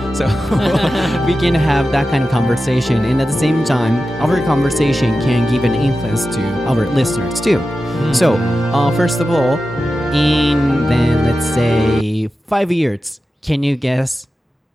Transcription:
Already playing: C2 C3 G3 G4 E5 G5 E6
0.01 G3 D4 E4 G4 A4
0.48 C2 C3 C4 G4 A4 G5 E6
0.96 G3 E4 A4
1.42 C2 C3 G4 A4 C5 D6
1.90 G3 E4 F4 G4 A#4
2.36 C2 C3 E4 G4 C5 A5 C6
2.84 G3 E4 A4 E6
3.31 A#1 A#2 G3 D4 G4 A4 A#4 G5 A5 D6
3.79 A#3 D4 G4 A4
4.26 A#1 A#2 G4 C5 G5 C6
4.73 A3 D4 D#4 G4 A#5
5.18 A#1 A#2 D4 A#4 A5 D6
5.64 A#3 C4 D4 G4
6.10 A#1 A#2 D4 A4 A#4 G5 D6
6.55 A#3 D4 G4 A#4 C5
7.01 A#1 A#2 F3 D4 A#4 F5
7.47 A#3 D4 F4 A4
7.94 A#1 A#2 F4 A#4 C5 G5
8.40 A#3 D4 F4
8.86 A#1 A#2 D4 C5 F5 F6
9.32 A#3 D4 F4 G4 A#5
9.77 A#1 D2 A#2 D3 F4 A#4 F5 A5
10.24 A#3 D4 F4 A4
10.68 D#2 D#3 G3 D#4 G4 A#4 G5
11.13 A#3 D#4 G4 A4
11.58 D#2 D#3 G4 A#4 F5

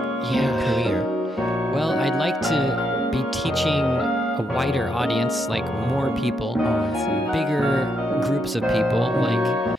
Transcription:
Already playing: G#3 A#3 C#4 F4 G#4 C#5
0.31 D#2 A#3 D#4 F#4 C5
0.84 F#3 C#4 D#4 A#4
1.36 A#1 A#3 D#4 F#4 C#5
1.89 F#3 C#4 D#4 A#4 C#5 F#5
2.41 A#1 C#4 G#4 A#4 F5
2.75 C#4 G#4 A#4 F5
2.92 G#3 A#3 C#4
3.12 A#3 F4 G#4 C#5
3.44 F1 C#4 G#4 A#4 D#5
3.96 G#3 A#3 C#4 G#4 A#4 F5
4.49 F1 A#3 F4 G#4 C#5
4.99 G#3 A#3 C#4 G#4 A#4 D#5
5.52 F1 A#3 F4 G#4 C#5
6.02 G#3 A#3 C#4
6.55 D#2 D#3 C#4 F#4 A#4 D#5
6.92 F4 A#4 C#5 G#5
7.07 F#3 C#4 D#4
7.26 D#4 A#4 C#5 F#5
7.59 A#1 C#4 F#4 A#4 F5
7.96 C#4 F#4 A#4 D#5
8.10 F#3 C#4 D#4
8.61 A#1 G#3 C#4 F4 C5
8.97 A#3 D#4 F#4 C#5
9.13 F#3 C#4 D#4
9.66 A#1

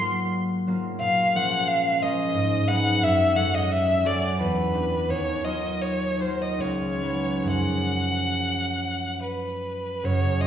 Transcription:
Already playing: G#2 G#4 C6
0.00 F#3 A#3 F4 A#4
0.67 F#3 A#3 F4 A#4
1.00 A#2 F5
1.35 F3 G#3 C#4 A#4 F#5
1.68 F5
2.01 F3 G#3 C#4 A#4 D#5
2.34 G#2
2.67 F#3 G#3 D#4 B4 F#5
3.02 F#2 E5
3.35 F#3 C#4 F#4 A4 F#5
3.55 D#5
3.72 E5
4.04 F#3 C#4 F#4 A4 D5
4.39 E2 B4
4.74 B3 D4 G4
5.09 D#2 C#5
5.43 F#3 D#4 F4 A#4 D#5
5.82 C#5
6.17 F#3 D#4 F4 C5
6.23 A#4
6.42 D#5
6.58 C#2 C#5
7.02 F#3 D#4 G#4 B4
7.43 F#2 F3 C#4 G#4
7.47 A#4 F#5
9.23 B4
10.03 F#1 F#2 C#5
10.22 C#3
10.40 F4 D#5

